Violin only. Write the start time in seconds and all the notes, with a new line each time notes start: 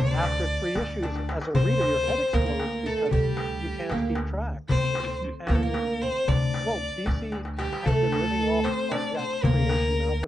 Already playing: D5
1.56 C5
2.34 A#4
2.86 A4
3.11 G4
4.69 C5
5.49 A#4
5.55 A4
5.62 A#4
6.02 C5
6.28 D5
7.58 G4
7.85 A4
8.64 C5
8.91 D5
9.17 C5
9.43 A#4